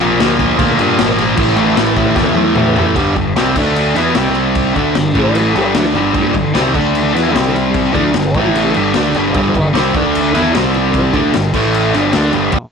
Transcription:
Already playing: A#1
0.01 A#2 F3 A#3, crash
0.19 D2 A#2 F3 A#3, snare, crash
0.39 A#2 F3 A#3, kick, crash
0.59 D2 A#2 F3 A#3, kick, crash
0.78 G2 A#2 F3 A#3, crash
0.99 G#1 A#2 F3 A#3, snare, crash
1.18 A#2 F3 A#3, crash
1.36 A1 A2 E3 A3, kick, crash
1.56 A2 E3 A3, crash
1.76 A1 A2 E3 A3, snare, crash
1.96 A2 E3 A3, kick, crash
2.15 E2 A2 E3 A3, kick, snare
2.35 A2 E3 A3, high tom
2.55 E2 A2 E3 A3, mid tom
2.76 A2 E3 A3, floor tom
2.95 G1 G2 D3 G3, kick, crash
3.16 G1 G2 D3, kick, crash
3.35 C2 C3 G3 C4, snare, crash
3.55 D2 D3 A3 D4, kick, crash
3.76 crash
3.95 E2 E3 B3 E4, snare, crash
4.15 C2 C3 G3 C4, snare, crash
4.25 snare
4.35 crash
4.55 kick, crash
4.74 D2 D3 A3 D4, kick, crash
4.95 G1 G2 D3, snare, crash
5.14 A1 A2 E3 A3, kick, crash
5.35 crash
5.54 G1 G2 D3 G3, crash
5.74 D2 D3 A3 D4, snare, crash
5.85 snare
5.93 G1 G2 D3 G3, crash
6.13 G1 G2 D3 G3, kick, crash
6.33 G1 G2 D3, kick, crash
6.54 C2 C3 G3 C4, snare, crash
6.74 D2 D3 A3 D4, kick, crash
6.95 crash
7.13 E2 E3 B3 E4, snare, crash
7.33 C2 C3 G3 C4, snare, crash
7.46 snare
7.56 crash
7.74 kick, crash
7.92 D2 D3 A3 D4, kick, crash
8.14 G1 G2 D3, snare, crash
8.34 A1 A2 E3, kick, crash
8.39 A3
8.55 crash
8.74 G1 G2 G3, crash
8.78 D3
8.94 D2 D3 A3 D4, snare, crash
9.14 G1 G2 D3 G3, crash
9.34 G1 G2 D3 G3, kick, crash
9.54 G1 G2 D3, kick, crash
9.73 C2 C3 G3 C4, snare, crash
9.94 D2 D3 A3 D4, kick, crash
10.15 crash
10.33 E2 E3 B3 E4, snare, crash
10.53 C2 C3 G3 C4, snare, crash
10.74 crash
10.94 kick, crash
11.13 D2 D3 A3 D4, kick, crash
11.34 G1 G2 D3, snare, crash
11.53 A1 A2 E3 A3, kick, crash
11.74 crash
11.93 G1 G2 D3 G3, snare, crash
12.12 D2 D3 A3 D4, snare, crash
12.31 G1 G2 D3 G3, crash
12.52 G1 G2 D3 G3, kick, crash

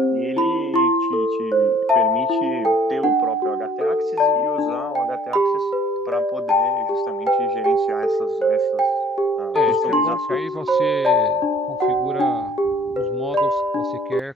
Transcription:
Already playing: C4 E4 G4 C5 G5
0.37 E4 B5
0.74 E4 C6
1.13 A4
1.52 C5
1.89 E5 A5
2.30 E4
2.65 A4 G5
3.03 D4 F#5
3.42 F#4
3.81 A4
4.18 D5 A5
4.58 D4
4.95 G5
5.33 G4 B5
5.73 B4
6.12 D5
6.49 G5 A5
6.89 G4
7.27 B4 G5
7.64 G4 G5
8.03 A4
8.41 C5
8.79 G5
9.18 G4
9.56 A4 A5
9.92 D4 C6
10.30 F#4
10.68 C5 B5
11.05 D5 A5
11.42 D4
11.80 F#4 F#5
12.19 D4 G5
12.58 G4
12.96 B4
13.34 D5 B5
13.74 D4
14.12 G4

